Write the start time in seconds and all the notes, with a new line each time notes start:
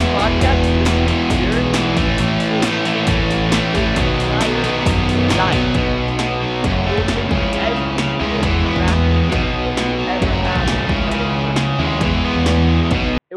Already playing: E2 B2 E3 G#3 B3 E4
0.18 E1 E2 B2 E3 G#3 B3 E4, kick, open hi-hat
0.40 E1 E2 B2 E3 G#3 B3 E4, kick, open hi-hat
0.64 open hi-hat
0.85 E2 B2 E3 G#3 B3 E4, snare, clap, open hi-hat
1.07 E2 B2 E3 G#3 B3 E4, open hi-hat
1.30 B1 E2 B2 E3 G#3 B3 E4, kick, open hi-hat
1.52 open hi-hat
1.74 E2 B2 E3 G#3 B3 E4, snare, clap, open hi-hat
1.96 A1 A2 E3 A3 C#4 E4, kick, open hi-hat
2.18 A1 A2 E3 A3 C#4 E4, open hi-hat
2.40 open hi-hat
2.62 A2 E3 A3 C#4 E4, snare, clap, open hi-hat
2.85 A2 E3 A3 C#4 E4, open hi-hat
3.07 A1 A2 E3 A3 C#4 E4, kick, open hi-hat
3.31 snare, open hi-hat
3.50 A2 E3 A3 C#4 E4, snare, clap, open hi-hat
3.73 A1 A2 E3 A3 C#4 E4, kick, open hi-hat
3.95 B1 B2 D#3 F#3 B3 D#4, kick, open hi-hat
4.20 open hi-hat
4.39 B2 D#3 F#3 B3 D#4, snare, clap, open hi-hat
4.62 B2 D#3 F#3 B3 D#4, open hi-hat
4.83 F#2 B2 D#3 F#3 B3 D#4, kick, open hi-hat
5.09 open hi-hat
5.29 A1 B2 D#3 F#3 B3 D#4, snare, clap, open hi-hat
5.52 B1 B2 D#3 F#3 B3 D#4, kick, open hi-hat
5.74 B1 B2 F#3 B3 D#4, kick, closed hi-hat
6.08 snare
6.19 B2, snare, closed hi-hat
6.42 F#3
6.63 F#1 F#2 C#3 F#3 A3 C#4, kick, closed hi-hat
6.86 A3
6.97 F#1, kick
7.08 C#3, snare, closed hi-hat
7.29 C#2 C#3 G#3 C#4 E4, kick
7.53 C#3, closed hi-hat
7.76 snare
7.98 C#3, snare, closed hi-hat
8.19 C#2 C#3 G#3 C#4 E4
8.41 E2 E3 G#3 B3 E4, kick, closed hi-hat
8.66 B3
8.76 E2, kick
8.88 E3, snare, closed hi-hat
9.10 G#3
9.30 B1 B2 F#3 B3 D#4, kick, closed hi-hat
9.77 B2, snare, closed hi-hat
9.99 F#3
10.20 F#1 F#2 C#3 F#3 A3, kick, closed hi-hat
10.24 C#4
10.45 A3, snare
10.56 B1, kick
10.67 C#3, snare, closed hi-hat
10.88 C#2 C#3 G#3 C#4 E4, kick
11.11 C#3, closed hi-hat
11.56 C#3, snare, closed hi-hat
11.79 D#2 C#3 G#3 C#4 E4
12.00 E2 E3 G#3 B3 E4, kick, closed hi-hat
12.25 B3
12.36 E2
12.46 E3, snare, closed hi-hat
12.69 G#3
12.91 B1 B2 F#3 B3 D#4, kick, closed hi-hat